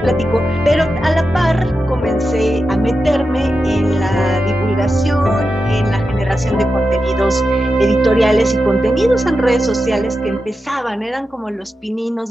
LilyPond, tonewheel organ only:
\new Staff \with { instrumentName = "Tonewheel organ" } { \time 6/8 \key c \major \tempo 4. = 50 <f a d' g'>2. | <d c' ees' fis'>2. | <f c' d' f' g'>4. <f b a' e''>4. | <g c' e' c''>2.~ |
<g c' e' c''>2. | }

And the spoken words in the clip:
platico, pero a la par comencé a meterme en la divulgación, en la generación de contenidos editoriales y contenidos en redes sociales que empezaban, eran como los pininos